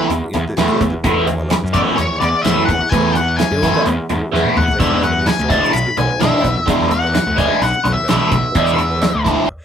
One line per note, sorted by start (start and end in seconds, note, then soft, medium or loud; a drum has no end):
0.10 0.20 E2 medium
0.10 muted overdriven electric guitar stroke soft
0.10 closed hi-hat medium
0.34 0.44 E2 medium
0.34 muted overdriven electric guitar stroke soft
0.34 closed hi-hat medium
0.57 0.68 E2 medium
0.57 0.81 E3 medium
0.57 0.80 A3 medium
0.57 0.80 B3 medium
0.57 0.79 E4 medium
0.57 snare loud
0.57 closed hi-hat medium
0.81 0.91 E2 medium
0.81 muted overdriven electric guitar stroke medium
0.81 kick medium
0.81 closed hi-hat medium
1.04 1.54 E2 loud
1.04 1.27 E3 medium
1.04 1.27 A3 medium
1.04 1.27 B3 medium
1.04 1.26 E4 loud
1.04 kick loud
1.04 closed hi-hat loud
1.27 muted overdriven electric guitar stroke soft
1.27 closed hi-hat medium
1.50 muted overdriven electric guitar stroke soft
1.50 snare loud
1.50 closed hi-hat medium
1.64 1.84 F#2 medium
1.73 1.96 E3 medium
1.73 1.96 A3 medium
1.73 1.96 B3 medium
1.73 1.96 E4 medium
1.73 1.80 D5 medium
1.73 kick medium
1.73 closed hi-hat medium
1.97 2.09 E2 medium
1.97 2.20 C#5 medium
1.97 muted overdriven electric guitar stroke soft
1.97 closed hi-hat medium
2.20 2.32 E2 medium
2.20 2.45 D5 medium
2.20 muted overdriven electric guitar stroke soft
2.20 closed hi-hat medium
2.42 2.55 E2 medium
2.42 2.67 E3 medium
2.42 2.67 A3 medium
2.42 2.67 E4 medium
2.42 2.65 E5 medium
2.42 closed hi-hat medium
2.46 2.67 B3 medium
2.46 snare loud
2.65 2.79 E2 medium
2.65 2.92 F#5 medium
2.65 muted overdriven electric guitar stroke soft
2.65 kick medium
2.65 closed hi-hat medium
2.89 3.42 E2 loud
2.89 3.14 E3 medium
2.89 3.14 A3 loud
2.89 3.13 B3 medium
2.89 3.14 E4 medium
2.89 3.15 G#5 loud
2.89 kick loud
2.89 closed hi-hat medium
3.12 3.38 F#5 medium
3.12 muted overdriven electric guitar stroke soft
3.12 closed hi-hat medium
3.36 3.82 G#5 medium
3.36 muted overdriven electric guitar stroke soft
3.36 snare loud
3.36 closed hi-hat medium
3.51 3.71 F#2 medium
3.63 3.85 E3 medium
3.63 3.86 A3 medium
3.63 3.86 B3 medium
3.63 3.86 E4 medium
3.63 kick medium
3.63 snare soft
3.63 closed hi-hat medium
3.86 3.97 E2 medium
3.86 muted overdriven electric guitar stroke soft
3.86 closed hi-hat medium
4.09 4.20 E2 medium
4.09 muted overdriven electric guitar stroke soft
4.09 closed hi-hat medium
4.33 4.43 E2 medium
4.33 4.57 E3 medium
4.33 4.57 A3 medium
4.33 4.56 B3 medium
4.33 4.56 E4 medium
4.33 snare medium
4.44 high tom medium
4.57 4.67 E2 medium
4.57 4.79 F#5 medium
4.57 muted overdriven electric guitar stroke medium
4.57 mid tom medium
4.68 floor tom medium
4.80 5.30 E2 loud
4.80 5.02 E3 medium
4.80 5.02 G#3 medium
4.80 5.02 D4 loud
4.80 5.02 E4 medium
4.80 5.02 E5 medium
4.80 kick loud
4.80 closed hi-hat medium
5.03 5.28 F#5 medium
5.03 muted overdriven electric guitar stroke soft
5.03 closed hi-hat medium
5.26 5.50 G#5 medium
5.26 muted overdriven electric guitar stroke soft
5.26 snare loud
5.26 closed hi-hat medium
5.39 5.59 D2 medium
5.49 5.72 E3 medium
5.49 5.72 G#3 medium
5.49 5.72 D4 medium
5.49 5.73 E4 medium
5.49 5.73 A5 medium
5.49 kick medium
5.49 snare soft
5.49 closed hi-hat medium
5.73 5.84 B1 medium
5.73 5.98 B5 loud
5.73 muted overdriven electric guitar stroke medium
5.73 closed hi-hat medium
5.97 6.08 B1 medium
5.97 6.22 G#5 medium
5.97 muted overdriven electric guitar stroke soft
5.97 closed hi-hat medium
6.20 6.31 B1 medium
6.20 6.43 E3 medium
6.20 6.43 G#3 medium
6.20 6.43 D4 medium
6.20 6.42 E4 medium
6.20 6.65 E5 medium
6.20 snare loud
6.20 closed hi-hat medium
6.43 6.54 B1 medium
6.43 muted overdriven electric guitar stroke medium
6.43 kick medium
6.43 closed hi-hat medium
6.67 7.17 E2 medium
6.67 6.89 E3 medium
6.67 6.89 G#3 medium
6.67 6.89 D4 loud
6.67 6.89 E4 loud
6.67 kick loud
6.67 closed hi-hat loud
6.90 7.40 F#5 medium
6.90 muted overdriven electric guitar stroke soft
6.90 closed hi-hat medium
7.14 muted overdriven electric guitar stroke soft
7.14 snare loud
7.14 closed hi-hat medium
7.27 7.46 D2 medium
7.36 7.60 E3 medium
7.36 7.61 G#3 medium
7.36 7.61 D4 medium
7.36 7.61 E4 medium
7.36 7.62 G#5 loud
7.36 kick medium
7.36 closed hi-hat medium
7.61 7.72 B1 medium
7.61 7.93 F#5 medium
7.61 muted overdriven electric guitar stroke soft
7.61 closed hi-hat medium
7.84 7.95 B1 loud
7.84 muted overdriven electric guitar stroke soft
7.84 closed hi-hat medium
7.93 8.08 E5 medium
8.08 8.19 B1 medium
8.08 8.32 E3 medium
8.08 8.31 G#3 medium
8.08 8.31 D4 medium
8.08 8.30 E4 medium
8.08 9.22 E5 medium
8.08 snare loud
8.08 closed hi-hat medium
8.31 8.42 B1 medium
8.31 muted overdriven electric guitar stroke soft
8.31 kick medium
8.31 closed hi-hat medium
8.55 9.05 E2 medium
8.55 8.78 E3 medium
8.55 8.78 G#3 medium
8.55 8.78 D4 loud
8.55 8.78 E4 loud
8.55 kick loud
8.55 closed hi-hat medium
8.78 muted overdriven electric guitar stroke medium
8.78 closed hi-hat medium
9.02 muted overdriven electric guitar stroke soft
9.02 snare loud
9.02 closed hi-hat medium
9.14 9.34 D2 medium
9.24 9.48 E3 medium
9.24 9.49 G#3 medium
9.24 9.49 D4 medium
9.24 9.49 E4 medium
9.24 kick medium
9.24 closed hi-hat medium